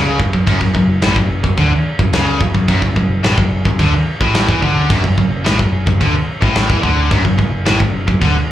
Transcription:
0.00 0.18 C#2 medium
0.00 0.19 C#3 loud
0.00 8.51 F#3 medium
0.00 8.51 C#4 medium
0.00 8.51 G#4 medium
0.00 8.51 A4 medium
0.19 0.33 F#1 medium
0.19 0.33 F#2 medium
0.19 kick loud
0.33 0.46 F#1 medium
0.33 0.45 F#2 medium
0.33 kick medium
0.47 0.60 F#1 medium
0.47 0.60 F#2 loud
0.47 kick loud
0.47 crash medium
0.61 0.74 F#1 medium
0.61 0.73 F#2 medium
0.61 kick medium
0.74 1.01 F#1 medium
0.74 0.97 F#2 medium
0.74 kick medium
1.01 1.15 A1 medium
1.01 1.16 A2 loud
1.01 snare loud
1.01 crash medium
1.16 1.42 F#1 medium
1.16 1.39 F#2 medium
1.16 kick medium
1.44 1.57 F#1 medium
1.44 1.58 F#2 medium
1.44 kick loud
1.57 1.71 D2 loud
1.57 1.71 D3 loud
1.57 kick medium
1.57 crash medium
1.71 muted picked electric bass stroke soft
1.71 muted distorted electric guitar stroke medium
1.71 muted overdriven electric guitar stroke medium
1.99 2.11 F#1 medium
1.99 2.13 F#2 medium
1.99 kick medium
2.12 2.38 C#2 medium
2.12 2.40 C#3 loud
2.12 snare loud
2.12 crash medium
2.41 2.54 F#1 medium
2.41 2.53 F#2 medium
2.41 kick loud
2.54 2.67 F#1 medium
2.54 2.67 F#2 medium
2.54 kick medium
2.68 2.81 F#1 loud
2.68 2.81 F#2 loud
2.68 kick loud
2.68 crash medium
2.82 2.95 F#1 medium
2.82 2.95 F#2 medium
2.82 kick medium
2.96 3.22 F#1 medium
2.96 3.18 F#2 medium
2.96 kick medium
3.23 3.36 A1 loud
3.23 3.37 A2 loud
3.23 snare loud
3.23 crash medium
3.37 3.63 F#1 medium
3.37 3.60 F#2 medium
3.37 kick loud
3.65 3.78 F#1 medium
3.65 3.80 F#2 medium
3.65 kick medium
3.79 3.92 D2 medium
3.79 3.93 D3 loud
3.79 kick medium
3.79 crash medium
3.92 muted picked electric bass stroke soft
3.92 muted overdriven electric guitar stroke medium
3.92 muted distorted electric guitar stroke medium
4.20 4.46 A1 medium
4.20 4.48 A2 loud
4.20 kick loud
4.35 snare loud
4.35 crash medium
4.48 4.61 E2 medium
4.48 4.61 E3 loud
4.48 kick loud
4.62 4.88 D2 loud
4.62 4.89 D3 loud
4.62 kick medium
4.90 5.03 F#1 medium
4.90 5.03 F#2 loud
4.90 kick loud
4.90 crash medium
5.04 5.17 F#1 medium
5.04 5.17 F#2 medium
5.04 kick medium
5.18 5.43 F#1 medium
5.18 5.40 F#2 medium
5.18 kick medium
5.45 5.58 A1 medium
5.45 5.58 A2 loud
5.45 snare loud
5.45 crash medium
5.59 5.85 F#1 medium
5.59 5.81 F#2 medium
5.59 kick loud
5.87 6.00 F#1 medium
5.87 6.01 F#2 medium
5.87 kick loud
6.01 6.14 D2 loud
6.01 6.14 D3 loud
6.01 kick medium
6.01 crash medium
6.15 muted overdriven electric guitar stroke medium
6.15 muted distorted electric guitar stroke medium
6.15 muted picked electric bass stroke soft
6.42 6.68 A1 medium
6.42 6.69 A2 medium
6.42 kick loud
6.55 snare loud
6.55 crash medium
6.70 6.83 E2 loud
6.70 6.82 E3 medium
6.70 kick loud
6.83 7.09 D2 loud
6.83 7.10 D3 loud
6.83 kick medium
7.10 7.24 F#1 medium
7.10 7.23 F#2 loud
7.10 kick loud
7.10 crash medium
7.24 7.38 F#1 medium
7.24 7.36 F#2 medium
7.24 kick medium
7.38 7.65 F#1 medium
7.38 7.61 F#2 medium
7.38 kick medium
7.66 7.80 A1 medium
7.66 7.79 A2 loud
7.66 snare loud
7.66 crash medium
7.79 8.06 F#1 medium
7.79 8.02 F#2 medium
7.79 kick loud
8.07 8.21 F#1 medium
8.07 8.22 F#2 medium
8.07 kick medium
8.21 8.35 D2 loud
8.21 8.35 D3 loud
8.21 kick loud
8.21 crash medium
8.35 muted distorted electric guitar stroke medium
8.35 muted overdriven electric guitar stroke medium
8.35 muted picked electric bass stroke soft

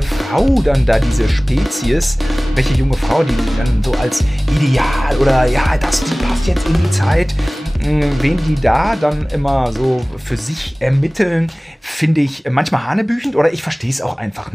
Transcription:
0.00 0.19 D1 loud
0.00 open hi-hat medium
0.11 snare soft
0.20 snare loud
0.20 open hi-hat medium
0.38 0.76 D1 loud
0.38 open hi-hat medium
0.48 kick medium
0.57 open hi-hat medium
0.74 0.86 A#1 medium
0.74 open hi-hat medium
0.84 0.94 D1 loud
0.93 1.09 G1 loud
0.93 open hi-hat medium
1.02 snare loud
1.11 1.27 G1 medium
1.11 open hi-hat medium
1.21 snare soft
1.29 1.64 G1 loud
1.29 kick loud
1.29 open hi-hat medium
1.48 open hi-hat medium
1.57 snare soft
1.66 snare loud
1.66 open hi-hat medium
1.75 closed hi-hat soft
1.84 3.10 D1 loud
1.84 open hi-hat medium
2.02 open hi-hat medium
2.20 snare soft
2.20 open hi-hat medium
2.30 snare medium
2.38 snare loud
2.38 open hi-hat medium
2.57 open hi-hat medium
2.66 snare medium
2.75 kick loud
2.75 open hi-hat medium
2.93 open hi-hat medium
3.02 snare soft
3.11 snare loud
3.11 open hi-hat medium
3.29 3.67 D1 loud
3.29 snare loud
3.29 open hi-hat medium
3.39 snare loud
3.39 open hi-hat medium
3.47 snare loud
3.47 open hi-hat medium
3.66 3.77 A#1 medium
3.66 open hi-hat medium
3.75 4.01 D1 loud
3.84 open hi-hat medium
3.93 snare loud
4.02 open hi-hat medium
4.12 snare soft
4.20 4.55 G1 loud
4.20 kick loud
4.20 open hi-hat medium
4.38 open hi-hat medium
4.48 snare soft
4.57 snare loud
4.57 open hi-hat medium
4.66 closed hi-hat soft
4.75 6.01 D1 loud
4.75 open hi-hat medium
4.80 snare medium
4.80 open hi-hat medium
4.84 snare loud
4.84 open hi-hat medium
4.93 open hi-hat medium
5.11 snare soft
5.11 open hi-hat medium
5.21 snare medium
5.29 snare loud
5.29 open hi-hat medium
5.47 open hi-hat medium
5.57 snare medium
5.65 kick loud
5.65 open hi-hat medium
5.84 snare medium
5.84 open hi-hat medium
5.89 snare medium
5.89 open hi-hat medium
5.93 snare loud
5.93 open hi-hat medium
6.02 snare loud
6.02 open hi-hat medium
6.12 snare loud
6.12 open hi-hat medium
6.20 6.56 D1 loud
6.20 snare loud
6.20 open hi-hat medium
6.30 snare loud
6.30 open hi-hat medium
6.38 open hi-hat medium
6.48 kick medium
6.56 6.77 D1 loud
6.56 snare loud
6.56 open hi-hat medium
6.66 snare loud
6.66 open hi-hat medium
6.75 7.10 G2 loud
6.75 snare loud
6.75 open hi-hat medium
6.85 snare loud
6.85 open hi-hat medium
6.93 open hi-hat medium
7.03 snare soft
7.11 7.46 G1 loud
7.11 kick loud
7.11 open hi-hat medium
7.30 open hi-hat medium
7.39 snare soft
7.47 snare loud
7.47 open hi-hat medium
7.57 closed hi-hat soft
7.66 8.92 D1 loud
7.66 open hi-hat medium
7.75 kick medium
7.84 open hi-hat medium
8.02 snare soft
8.02 open hi-hat medium
8.12 snare medium
8.20 snare loud
8.20 open hi-hat medium
8.38 snare loud
8.38 open hi-hat medium
8.48 closed hi-hat soft
8.57 open hi-hat medium
8.66 kick medium
8.75 open hi-hat medium
8.85 snare soft
8.93 snare loud
8.93 open hi-hat medium
9.11 9.49 D1 loud
9.11 open hi-hat medium
9.21 kick medium
9.30 open hi-hat medium
9.48 9.59 A#1 medium
9.48 open hi-hat medium
9.57 9.83 D1 loud
9.66 open hi-hat medium
9.76 snare loud
9.84 snare loud
9.84 open hi-hat medium
10.02 10.37 G1 loud
10.02 kick loud
10.02 open hi-hat medium
10.21 open hi-hat medium
10.30 snare soft
10.39 snare loud
10.39 open hi-hat medium
10.48 closed hi-hat soft
10.57 11.83 D1 loud
10.57 open hi-hat medium
10.66 kick medium
10.75 open hi-hat medium
10.93 snare soft
10.93 open hi-hat medium
11.03 snare soft
11.11 snare loud
11.11 open hi-hat medium
11.29 open hi-hat medium
11.39 snare medium
11.47 kick loud
11.47 open hi-hat medium
11.66 open hi-hat medium
11.75 snare soft
11.84 snare loud
11.84 open hi-hat medium
12.02 12.40 D1 loud
12.02 snare loud
12.02 open hi-hat medium
12.12 snare medium
12.12 open hi-hat medium
12.16 snare medium
12.16 open hi-hat medium
12.21 open hi-hat medium
12.39 12.50 A#1 medium
12.39 snare medium
12.39 open hi-hat medium
12.48 12.74 D1 loud
12.48 snare medium
12.48 open hi-hat medium
12.53 snare medium
12.53 open hi-hat medium
12.57 open hi-hat medium
12.66 snare loud
12.75 open hi-hat medium
12.85 snare soft

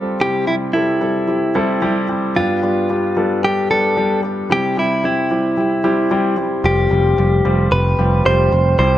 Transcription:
0.00 0.21 G3 medium
0.00 0.21 C4 medium
0.00 0.23 F4 medium
0.00 0.21 G4 medium
0.00 0.15 A4 medium
0.21 0.97 C3 soft
0.21 0.42 G3 medium
0.21 0.42 C4 medium
0.21 0.42 E4 medium
0.21 0.43 G4 medium
0.21 0.46 G4 medium
0.47 0.70 G3 medium
0.47 0.69 C4 medium
0.47 0.55 E4 medium
0.47 0.70 E4 medium
0.47 0.70 G4 medium
0.73 0.96 G3 medium
0.73 0.96 C4 medium
0.73 2.04 E4 medium
0.73 0.96 E4 medium
0.73 0.96 A4 medium
1.01 1.23 G3 medium
1.01 1.23 C4 medium
1.01 1.23 E4 medium
1.01 1.23 A4 medium
1.27 1.50 G3 soft
1.27 1.50 C4 soft
1.27 1.50 E4 soft
1.27 1.50 G4 medium
1.55 1.77 G3 medium
1.55 1.77 C4 medium
1.55 1.77 E4 medium
1.55 1.77 A4 medium
1.82 2.04 G3 medium
1.82 2.04 C4 medium
1.82 2.04 E4 medium
1.82 2.04 G4 medium
2.09 2.31 G3 medium
2.09 2.30 C4 medium
2.09 2.31 E4 medium
2.09 2.31 G4 medium
2.36 3.13 G2 soft
2.36 2.58 G3 medium
2.36 2.58 B3 medium
2.36 2.58 D4 medium
2.36 3.39 F4 medium
2.36 2.58 G4 medium
2.63 2.84 G3 medium
2.63 2.84 B3 medium
2.63 2.84 D4 soft
2.63 2.84 F4 medium
2.89 3.11 G3 medium
2.89 3.11 B3 medium
2.89 3.11 D4 medium
2.89 3.11 G4 medium
3.17 3.38 G3 medium
3.17 3.38 B3 medium
3.17 3.38 D4 medium
3.17 3.38 A4 medium
3.43 3.65 G3 soft
3.43 3.65 B3 soft
3.43 3.65 D4 medium
3.43 3.70 G4 medium
3.43 3.65 A4 medium
3.70 3.92 G3 medium
3.70 3.92 B3 medium
3.70 3.92 D4 medium
3.70 3.92 G4 medium
3.70 4.20 A4 medium
3.97 4.18 G3 medium
3.97 4.19 B3 medium
3.97 4.19 D4 medium
3.97 4.19 G4 medium
4.23 4.45 G3 soft
4.23 4.45 B3 soft
4.23 4.45 D4 soft
4.23 4.45 G4 medium
4.50 5.27 C3 soft
4.50 4.72 G3 medium
4.50 4.72 C4 medium
4.50 4.72 E4 medium
4.50 4.72 G4 medium
4.50 4.79 G4 medium
4.77 4.99 G3 medium
4.77 4.99 C4 medium
4.77 4.99 E4 medium
4.77 5.04 E4 medium
4.77 4.99 G4 medium
5.04 5.25 G3 medium
5.04 5.25 C4 medium
5.04 5.26 E4 medium
5.04 6.35 E4 medium
5.04 5.26 G4 medium
5.31 5.53 G3 medium
5.31 5.52 C4 medium
5.31 5.53 E4 soft
5.31 5.53 G4 medium
5.57 5.79 G3 soft
5.57 5.79 C4 soft
5.57 5.79 E4 soft
5.57 5.79 G4 medium
5.84 6.06 G3 medium
5.84 6.06 C4 medium
5.84 6.06 E4 medium
5.84 6.06 G4 medium
6.11 6.33 G3 medium
6.11 6.33 C4 medium
6.11 6.33 E4 medium
6.11 6.33 G4 medium
6.37 6.59 G3 medium
6.37 6.59 C4 medium
6.37 6.60 E4 medium
6.37 6.59 G4 medium
6.64 6.87 F1 medium
6.64 6.86 G3 medium
6.64 6.86 C4 medium
6.64 6.86 F4 medium
6.64 6.86 G4 medium
6.64 7.71 G4 medium
6.91 7.13 F1 medium
6.91 7.13 G3 medium
6.91 7.13 C4 medium
6.91 7.13 F4 soft
6.91 7.13 G4 medium
7.17 7.40 F1 medium
7.17 7.40 G3 medium
7.17 7.40 C4 soft
7.17 7.40 F4 medium
7.17 7.40 G4 medium
7.45 7.67 F1 medium
7.45 7.67 G3 medium
7.45 7.67 C4 medium
7.45 7.67 F4 medium
7.45 7.67 G4 medium
7.72 7.94 F1 medium
7.72 7.94 G3 soft
7.72 7.94 C4 soft
7.72 7.94 F4 soft
7.72 7.94 G4 medium
7.72 8.26 B4 medium
7.99 8.21 F1 medium
7.99 8.20 G3 medium
7.99 8.20 C4 medium
7.99 8.20 F4 medium
7.99 8.21 G4 medium
8.25 8.48 F1 medium
8.25 8.47 G3 medium
8.25 8.47 C4 medium
8.25 8.47 F4 medium
8.25 8.47 G4 medium
8.25 8.78 C5 medium
8.52 8.75 F1 medium
8.52 8.74 G3 medium
8.52 8.74 C4 soft
8.52 8.74 F4 soft
8.79 8.97 C2 medium
8.79 8.97 C3 soft
8.79 8.97 G3 medium
8.79 8.97 C4 medium
8.79 8.97 E4 medium
8.79 8.97 G4 medium
8.79 8.97 C5 medium

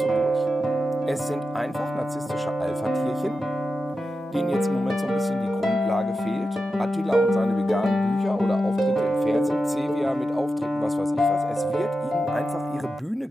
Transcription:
0.00 0.11 C4 soft
0.00 2.12 C5 loud
0.08 0.63 D3 medium
0.08 0.46 E4 soft
0.47 1.01 E4 soft
0.63 1.19 D3 medium
0.63 2.85 C4 soft
1.02 2.66 E4 soft
1.19 1.73 D3 medium
1.74 2.28 D3 medium
2.29 2.84 D3 medium
2.29 3.23 C5 medium
2.67 4.51 E4 medium
2.85 3.40 D3 medium
2.85 4.52 C4 medium
3.25 4.50 C5 medium
3.41 3.96 D3 medium
3.97 4.34 E3 medium
4.34 4.52 F3 medium
4.52 5.08 G3 medium
4.52 6.72 G4 soft
4.52 5.08 A#4 soft
4.52 4.90 D5 soft
4.90 5.62 D5 loud
5.08 5.63 G3 medium
5.08 5.46 A#4 soft
5.46 6.72 A#4 soft
5.63 6.17 G3 medium
5.63 6.55 E5 loud
6.18 6.72 G3 medium
6.56 7.66 D5 medium
6.73 7.27 G3 medium
6.73 7.11 G4 soft
7.12 8.22 A#4 medium
7.28 7.82 G3 medium
7.69 8.40 A4 medium
7.83 8.38 G3 medium
7.83 8.78 D5 medium
8.39 8.95 G3 medium
8.78 10.99 C5 loud
8.95 9.49 D3 medium
8.95 11.59 D4 soft
8.95 9.34 A4 soft
9.34 9.50 A4 soft
9.50 10.06 D3 medium
9.50 9.88 A4 soft
9.88 11.73 A4 soft
10.06 10.60 D3 medium
10.62 11.16 D3 medium
11.17 11.72 D3 medium
11.17 12.11 F5 medium
11.56 12.99 C5 medium
11.73 12.26 D3 medium
11.73 12.99 A4 medium
12.11 12.99 F5 medium
12.27 12.82 D3 medium
12.83 12.99 D3 medium

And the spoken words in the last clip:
so durch? Es sind einfach narzisstische Alpha-Tierchen, denen jetzt im Moment so ein bisschen die Grundlage fehlt. Attila und seine veganen Bücher oder Auftritte im Fernsehen, Xevia mit Auftritten, was weiß ich was. Es wird ihnen einfach ihre Bühne